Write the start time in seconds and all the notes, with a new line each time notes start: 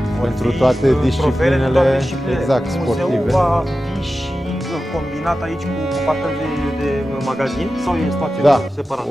Already playing: G#1 G#3 B3 D#4 F#4 G#4 D#5 F#5 B5
0.14 B3
0.54 F#4
0.93 D#2 D#4
1.32 B3
1.71 D#4
2.10 C#2 C#3 G#4 C#5 F5
2.50 B3
2.89 G#4
3.28 G#1 F4
3.68 B3
4.07 F4
4.45 F#2 A4 C#5 F#5 C#6
4.85 A3
5.23 C#4
5.63 F#3 C#4
6.03 F#4
6.42 B3 C#4
6.81 B2 A3 B4
7.21 B3
7.60 B3 C#4
7.99 F#3 C#4
8.39 F#4